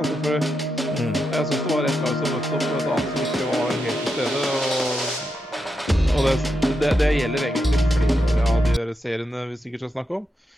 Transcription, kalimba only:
0.04 D#3
0.41 D#3
1.69 D#4
1.88 D#3
2.24 D#3
3.52 D#4
3.70 D#3
4.07 D#3
5.35 D#3
5.53 D#4
5.90 D#3
6.27 D#3
7.55 D#4
7.73 D#3
8.10 D#3

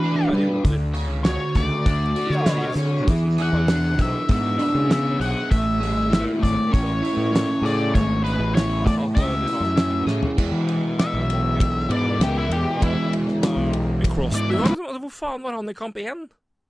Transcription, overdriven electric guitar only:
Already playing: B3 F#4
0.03 D4
0.34 B4
0.64 D3
0.94 C#5
1.25 F#4
1.55 A3
1.86 D4
2.16 F#4
2.47 D4
2.79 C#5
3.08 E3
3.38 G#4
3.69 D4
3.99 E3
4.29 B3
4.59 D4
4.89 B3
5.21 G#4
5.50 A3
5.80 G#4
6.10 E4
6.40 A3
6.71 C#4
7.02 E4
7.32 C#4
7.63 G#4
7.94 A3
8.24 G#4
8.55 E4
8.85 A3
9.16 C#4
9.46 E4
9.75 C#4
10.07 G#4
10.37 E3 G#3 B3 E4
11.89 E3 G#3 B3 E4
12.19 E3 G#3 B3 E4
12.80 E3 G#3 B3 E4
14.32 E3 G#3 B3 E4
14.62 E3 G#3 B3 E4

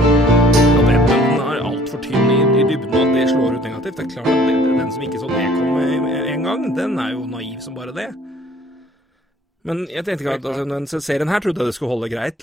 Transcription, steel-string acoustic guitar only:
0.00 F3 A#3 D4 A4
0.27 F3 A#3 D4 A4
0.53 A#2 D3 F3 A#3 D4 A4
1.06 C3 G3 A#3 E4 G4
1.34 C3 G3
1.60 C3 G3
2.13 C3 G3 A#3 E4 G4
2.66 C3 G3
2.92 F3 C4 E4 A4
3.45 F3 C4
3.71 F3 C4
3.98 F3 C4
4.24 F3 C4 E4 A4
4.77 F3 C4
5.04 F3 C4
5.29 F3 C4
5.33 E4 A4

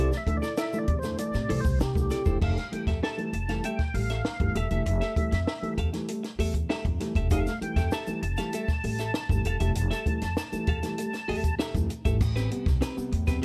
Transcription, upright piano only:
0.12 E3 A3
0.27 D3 E3 A3
0.73 D3 E3 A3
0.88 C3
1.03 D3 E3 A3
1.19 E3 A3
1.34 C3
1.49 E3 A3
1.95 D3 E3 A3
2.11 C3
2.26 D3 E3 A3
2.57 G3 A3
2.72 E3 G3 A3
3.17 E3 G3 A3
3.48 E3 G3 A3
3.64 G3 A3
3.94 G3 A3
4.40 E3 G3 A3
4.71 E3 G3 A3
5.01 G3 A3
5.17 E3 G3 A3
5.62 E3 G3 A3
5.93 E3 G3 A3
6.08 G3 A3
6.39 G3 A3
6.70 G3 A3
7.00 E3 G3 A3
7.46 G3 A3
7.61 E3 G3 A3
8.07 E3 G3 A3
8.38 E3 G3 A3
8.53 G3 A3
8.84 G3 A3
9.29 E3 G3 A3
9.60 E3 G3 A3
9.91 G3 A3
10.06 E3 G3 A3
10.52 E3 G3 A3
10.83 E3 G3 A3
10.98 G3 A3
11.29 G3 A3
11.75 E3 G3 A3
12.06 E3 G3 A3
12.21 A2
12.36 G3 B3
12.51 C3 G3 B3
12.97 C3 G3 B3
13.12 A2
13.27 C3 G3 B3

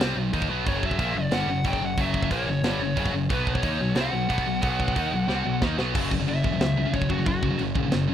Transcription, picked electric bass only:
0.00 C2
0.16 B1
0.33 D#2
0.48 B1
0.67 F#1
0.99 A#1
1.13 F#1
1.31 G1
1.46 F#1
1.65 F#1
1.79 F#1
1.97 F#1
2.31 A#1
2.47 F#1
2.62 G1
2.78 F#1
2.97 F#1
3.12 F#1
3.30 B1
3.63 D#2
3.80 B1
3.95 C2
4.12 B1
4.30 B1
4.46 B1
4.63 B1
4.96 D#2
5.12 B1
5.28 C2
5.45 B1
5.61 D#2
5.78 B1
5.95 F#1
6.12 F#1
6.27 F#1
6.44 E1
6.60 C#2
6.94 F#1
7.09 F#1
7.27 F#1
7.43 F#1
7.61 F#1
7.75 A#1
7.94 F#1

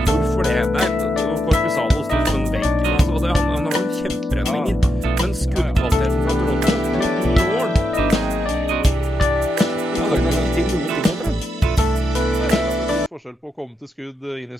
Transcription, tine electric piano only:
0.07 E3 A3 B3 D4 A4
0.44 B3 B4
0.80 E4 E5
1.16 D4 D5
1.53 E4 E5
2.10 D#4 D#5
2.26 F#3 A#3 C4
2.56 C#5
2.62 D4 D5
2.99 F3 A3 B3 E4
3.35 D4 D5
3.72 B3 B4
4.46 F3 A3 B3 E4
5.92 E3 A3 B3 D4 A4
6.27 B3 B4
6.64 E4 E5
6.95 C#5
7.00 D4 D5
7.36 E3 B3 D4 E4 E5
7.93 D#4 D#5
8.12 F#3 A#3 C4
8.46 D4 D5
9.20 D4 D5
9.57 B3 B4
9.95 F3 A3 B3 E4
11.78 A3 A4
12.15 B3 B4
12.51 E4 E5
12.89 E3 D4 B4 D5

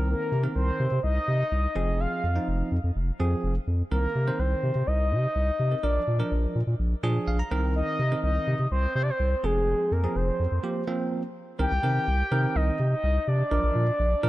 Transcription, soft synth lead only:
0.07 A#4
0.56 C5
1.03 D#5
2.00 F5
3.91 A#4
4.39 C5
4.87 D#5
5.83 D5
7.75 D#5
8.24 D#5
8.72 C5
8.96 C5
9.03 D5
9.10 C5
9.44 G#4
9.92 A#4
10.16 C5
11.60 G5
12.56 D#5
12.92 D#5
13.28 D5

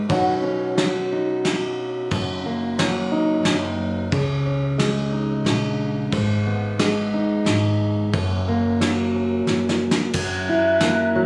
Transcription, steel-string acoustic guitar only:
Already playing: D#4
0.09 B2 F#3 C#4 D#4 F#4
0.43 C#4
0.78 F#3
1.13 D#4
2.12 F#2
2.46 A#3
2.79 F#3
3.12 D#4
4.12 C#3
4.46 C#4
4.78 G#3
5.13 D#4
6.12 G#2
6.47 B3
6.80 G#3
7.14 D#4
8.13 F#2
8.48 A#3
8.80 F#3
9.15 C#4
10.15 F#2
10.49 E4
10.83 A#3
11.15 F#3

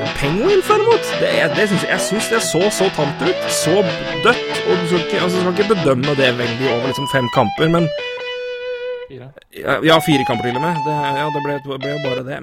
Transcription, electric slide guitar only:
0.71 G4
0.92 B4
1.13 D5
1.56 E5
1.99 E5
3.27 D5
3.90 C5
4.13 B4
4.34 A4
4.55 A4
6.68 D5
6.92 B5
7.35 G5
7.58 E5
7.79 D5
7.98 B4
8.20 B4
9.90 F#5
10.12 G#5
10.34 F#5
10.55 A5
10.76 A5
11.83 E5
12.05 B4

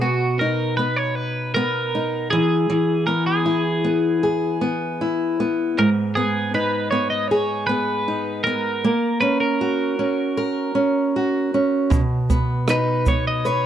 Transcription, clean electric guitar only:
0.01 F#4
0.39 A#4
0.77 B4
0.97 C#5
1.15 B4
1.55 A#4
2.30 G#4
3.07 A#4
3.26 G#4
5.79 A#4
6.15 G#4
6.55 B4
6.91 C#5
7.10 D#5
7.28 C#5
7.67 B4
8.44 A#4
9.21 B4
9.40 A#4
12.70 B4
13.08 C#5
13.27 D#5
13.46 C#5

